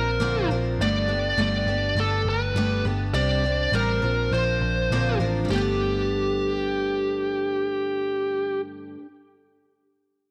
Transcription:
Already playing: picked electric bass A#1, twelve-string acoustic guitar F3 C4 D4 A#4, lead electric guitar A#4
0.20 picked electric bass A#1, twelve-string acoustic guitar A#2 D3 F3 C4 D4 A#4
0.49 picked electric bass A#1, twelve-string acoustic guitar F3 C4 D4 A#4
0.79 picked electric bass G1, twelve-string acoustic guitar G2 D3 A3 B3 D4 G4, lead electric guitar D5
1.08 twelve-string acoustic guitar A3 B3 D4 G4
1.37 picked electric bass G1, twelve-string acoustic guitar G2 D3 A3 B3 D4 G4, lead electric guitar D5
1.66 picked electric bass G1, twelve-string acoustic guitar A3 D4 G4
1.70 twelve-string acoustic guitar B3
1.95 picked electric bass G1, twelve-string acoustic guitar A3 B3 D4 G4
2.00 lead electric guitar A4
2.25 picked electric bass G1
2.29 lead electric guitar B4
2.55 picked electric bass G1, twelve-string acoustic guitar G2 D3 A3 B3 D4 G4
2.85 picked electric bass G1, twelve-string acoustic guitar A3 B3 D4 G4
3.13 picked electric bass C2, twelve-string acoustic guitar C3 G3 C4 D4 G4, lead electric guitar D5
3.44 twelve-string acoustic guitar C4 D4 G4
3.72 picked electric bass A1, twelve-string acoustic guitar C3 G3 C4 D4 G4, lead electric guitar A#4
4.02 picked electric bass A#1, twelve-string acoustic guitar F3 C4 D4 A#4
4.32 picked electric bass A#1, twelve-string acoustic guitar F3 C4 D4 A#4, lead electric guitar C5
4.61 picked electric bass A#1
4.91 picked electric bass A#1, twelve-string acoustic guitar A#2 D3 F3 C4 D4 A#4
5.19 picked electric bass A1, twelve-string acoustic guitar F3 C4 D4 A#4
5.45 twelve-string acoustic guitar G2 D3
5.49 picked electric bass G1, twelve-string acoustic guitar A3 B3, lead electric guitar G4
5.56 twelve-string acoustic guitar D4 G4

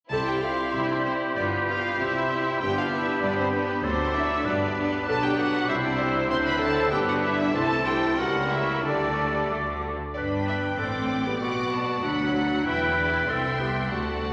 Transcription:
0.09 double bass section C2, cello section C3, bassoon G3, violin section C4 E4 A5, french horn section C4 E4, clarinet E4, oboe G4, viola section A4, flute section C6
0.27 viola section G4, violin section G5
0.42 violin section C4 E4 F5, viola section F4
0.73 double bass section C2, cello section C3, violin section C4 E4 E5, viola section E4
0.90 viola section D4, violin section D5
1.05 violin section C4 E4 C5, viola section C4
1.36 double bass section G1, cello section G2, french horn section B3 F4, violin section B3 F4 D5, viola section D4, clarinet F4, flute section B5
1.68 violin section B3 F4 F5, viola section F4
1.99 double bass section C2, cello section C3, violin section C4 E4 E5, french horn section C4 G4, clarinet E4, viola section E4, flute section C6
2.29 violin section C4 E4
2.61 double bass section G1, cello section G2, bassoon G3, violin section B3 D4 G5, french horn section B3, clarinet D4, oboe G4, viola section G4, flute section B5
2.77 viola section F4, violin section F5
2.90 violin section B3 D4 E5, viola section E4
3.22 double bass section G1, cello section G2, violin section B3 D4 D5, viola section D4
3.38 viola section C4, violin section C5
3.52 violin section B3 D4 B4, viola section B3
3.83 double bass section D2, cello section D2, bassoon F#3, french horn section A3 F#4, violin section A3 D4 C5, viola section C4, oboe A4, flute section D6
4.15 violin section A3 D4 E5, viola section E4
4.45 double bass section G1, cello section G2, bassoon G3, violin section B3 D4 D5, french horn section B3 D4, viola section D4, oboe B4
4.76 violin section B3 D4
5.06 double bass section B1, cello section B2, bassoon F#3, violin section B3 D4 A5, french horn section B3 D4, clarinet D4, viola section A4, oboe B4, flute section D6
5.23 viola section G4, violin section G5
5.38 viola section F#4, violin section F#5
5.68 double bass section C2, cello section C3, bassoon G3, violin section G3 E4 E5, french horn section C4 E4, clarinet C4, viola section E4, oboe C5, flute section E6
5.84 viola section D4, violin section D5
6.00 viola section C4, violin section C5
6.30 double bass section D2, cello section D3, bassoon F#3, violin section C4 E4 C6, clarinet D4, viola section C5, oboe C5, flute section E6
6.46 viola section B4, violin section B5
6.61 viola section A4, violin section A5
6.91 double bass section G1, cello section G2, bassoon G3, violin section B3 D4 G5, french horn section B3 D4, clarinet D4, viola section G4, oboe B4, flute section D6
7.07 viola section F#4, violin section F#5
7.22 viola section E4, violin section E5
7.53 double bass section C2, cello section C3, bassoon E3, french horn section A3 E4, violin section A3 C4 A5, clarinet E4, viola section A4, oboe A4, flute section C6
7.85 viola section G4, violin section G5
8.17 double bass section C#2, cello section C#3, violin section G3 A#3 F#5, bassoon G3, french horn section A#3 G4, clarinet E4, viola section F#4, oboe A#4, flute section C#6
8.51 viola section E4, violin section E5
8.84 double bass section D2, cello section D3, violin section G3 A3 D5, french horn section A3 G4, bassoon A3, viola section D4, clarinet G4, oboe A4, flute section D6
9.50 double bass section D2, cello section D3, bassoon A3, violin section A3, french horn section A3 F#4, clarinet F#4, oboe A4, flute section D6
10.15 double bass section G1, cello section G2, viola section D4, clarinet B4, violin section D5 G5 B5
10.48 violin section E5
10.79 double bass section A1, cello section A2, viola section C4, clarinet A4, violin section D5 D6
11.26 viola section B3, clarinet G4
11.40 double bass section B1, cello section B2, viola section B3, clarinet F#4, violin section F#5 D6
11.72 violin section A5
12.02 cello section D2, double bass section D2, viola section F#3, clarinet D4, violin section F#5 B5
12.35 violin section F#5
12.66 double bass section E1, cello section E2, viola section E4, clarinet B4, violin section E5 G5 B5
12.99 violin section D5
13.28 double bass section C2, cello section C2, viola section C4, clarinet A4, violin section E5 G5 C6
13.59 viola section B3, clarinet G4
13.90 cello section D2, double bass section D2, viola section A3, clarinet F#4, violin section D5 F#5 A5

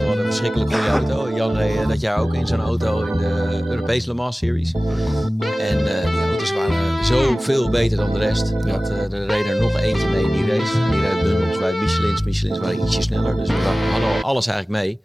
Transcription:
Already playing: tonewheel organ A3 C4 E4 A4, lead electric guitar C5
0.08 fingered electric bass A2, lead electric guitar B4
0.24 tonewheel organ A3 C4 E4 A4
0.56 fingered electric bass D2
0.86 fingered electric bass D2, tonewheel organ A3 D4 F4 A4
1.52 fingered electric bass A1
1.85 fingered electric bass D2
2.16 fingered electric bass E2, tonewheel organ B3 D4 G4 G#4
2.49 fingered electric bass E2
2.65 fingered electric bass E2
2.80 tonewheel organ B3 D4 G4 B4
3.14 fingered electric bass E2
4.42 fingered electric bass E2
4.74 fingered electric bass A1, tonewheel organ A3 C4 E4 A4
5.06 fingered electric bass D2
5.23 fingered electric bass A2
5.39 tonewheel organ A3 C4 E4 A4, lead electric guitar C5
5.71 fingered electric bass D2
6.03 fingered electric bass E2, lead electric guitar A4
6.39 lead electric guitar G4
6.68 fingered electric bass E2, lead electric guitar E4
7.01 fingered electric bass G#1
7.32 tonewheel organ A3 C4 E4 A4
7.65 fingered electric bass A1
7.81 fingered electric bass A1
7.98 tonewheel organ A3 C4 E4 B4
8.30 fingered electric bass A1
9.30 lead electric guitar C5
9.59 fingered electric bass A1
9.91 fingered electric bass A1, tonewheel organ A3 C4 E4 A4, lead electric guitar G4
10.24 fingered electric bass D2
10.40 fingered electric bass A2
10.55 tonewheel organ A3 C4 E4 C5
10.59 lead electric guitar E4
10.89 fingered electric bass D2, lead electric guitar A4
11.21 fingered electric bass E2
11.86 fingered electric bass E2
12.18 fingered electric bass G#1
12.50 tonewheel organ A3 C4 E4 A4
12.83 fingered electric bass A1
12.99 fingered electric bass A1
13.14 tonewheel organ A3 C4 E4 A4
13.48 fingered electric bass A1, lead electric guitar E4 C5
13.82 lead electric guitar E4 C5
14.14 lead electric guitar E4 C5

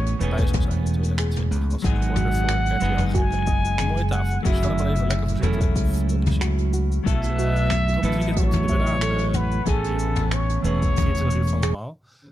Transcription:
Already playing: fingered electric bass A1, clean electric guitar E3 A3 B3 C#4 G#4, muted trumpet C#5
0.06 closed hi-hat, cabasa
0.19 fingered electric bass E1, clean electric guitar E3 A3 B3 C#4, synth pluck B4, cabasa
0.23 clean electric guitar G#4
0.38 kick, closed hi-hat, cabasa
0.53 kick, closed hi-hat, mid tom, cabasa
0.70 closed hi-hat, cabasa
0.86 cabasa
1.03 closed hi-hat, cabasa
1.18 synth pluck G#4, finger snap, closed hi-hat, cabasa
1.36 closed hi-hat, mid tom, cabasa
1.51 fingered electric bass C#2, cabasa
1.70 cabasa
1.82 fingered electric bass G#1, clean electric guitar F#3 G#3 B3 D#4 G#4, muted trumpet F#5, kick, closed hi-hat, cabasa
2.02 closed hi-hat, cabasa
2.16 synth pluck F#4, mid tom, cabasa
2.34 cabasa
2.48 finger snap, closed hi-hat, cabasa
2.66 closed hi-hat, cabasa
2.80 fingered electric bass F#1, clean electric guitar F#3 G#3 B3 D#4, synth pluck B4, cabasa
2.84 clean electric guitar G#4
2.98 closed hi-hat, mid tom, cabasa
3.14 synth pluck F#4, muted trumpet G#5, kick, closed hi-hat, cabasa
3.32 closed hi-hat, cabasa
3.46 synth pluck D#5, kick, cabasa
3.64 closed hi-hat, cabasa
3.78 synth pluck G#4, finger snap, closed hi-hat, mid tom, cabasa
3.97 closed hi-hat, cabasa
4.12 muted trumpet F#5, synth pluck F#5, cabasa
4.30 cabasa
4.43 fingered electric bass F#1, clean electric guitar F#3 A3 C#4 E4 G#4, synth pluck F#4, muted trumpet E5, kick, closed hi-hat, cabasa
4.63 closed hi-hat, mid tom, cabasa
4.78 cabasa
4.95 closed hi-hat, cabasa
5.10 finger snap, closed hi-hat, cabasa
5.28 closed hi-hat, cabasa
5.41 fingered electric bass E1, clean electric guitar F#3 A3 C#4 E4 G#4, synth pluck A4, mid tom, cabasa
5.61 kick, closed hi-hat, cabasa
5.76 fingered electric bass C#2, kick, closed hi-hat, cabasa
5.93 closed hi-hat, cabasa
6.09 cabasa
6.26 closed hi-hat, mid tom, cabasa
6.41 synth pluck F#4, finger snap, closed hi-hat, cabasa
6.58 closed hi-hat, cabasa
6.73 synth pluck F#4, cabasa
6.92 cabasa
7.04 fingered electric bass B1, clean electric guitar F#3 A3 B3 E4 A4, muted trumpet E5, kick, closed hi-hat, cabasa
7.24 closed hi-hat, cabasa
7.39 synth pluck F#4, cabasa
7.56 cabasa
7.70 finger snap, closed hi-hat, mid tom, cabasa
7.88 closed hi-hat, cabasa
8.01 fingered electric bass A1, clean electric guitar F#3 A3 B3 E4 A4, synth pluck B4, cabasa
8.21 closed hi-hat, cabasa
8.31 muted trumpet D#5
8.36 synth pluck F#4, muted trumpet C#5, kick, closed hi-hat, cabasa
8.53 closed hi-hat, mid tom, cabasa
8.68 synth pluck E5, kick, cabasa
8.87 closed hi-hat, cabasa
9.01 synth pluck A4, finger snap, closed hi-hat, cabasa
9.19 closed hi-hat, cabasa
9.34 muted trumpet B4, synth pluck F#5, mid tom, cabasa
9.52 cabasa
9.65 fingered electric bass A1, clean electric guitar E3 A3 B3 C#4 G#5, synth pluck G#4, muted trumpet A4, kick, closed hi-hat, cabasa
9.84 closed hi-hat, cabasa
9.99 cabasa
10.16 mid tom, cabasa
10.31 muted trumpet C#5, finger snap, closed hi-hat, cabasa
10.49 closed hi-hat, cabasa
10.62 fingered electric bass E1, clean electric guitar E3 A3 B3 C#4, synth pluck B4, cabasa
10.66 clean electric guitar G#4, muted trumpet C#5
10.82 kick, closed hi-hat, cabasa
10.96 kick, closed hi-hat, mid tom, cabasa
11.15 closed hi-hat, cabasa
11.30 cabasa
11.47 closed hi-hat, cabasa
11.62 synth pluck G#4, finger snap, closed hi-hat, cabasa

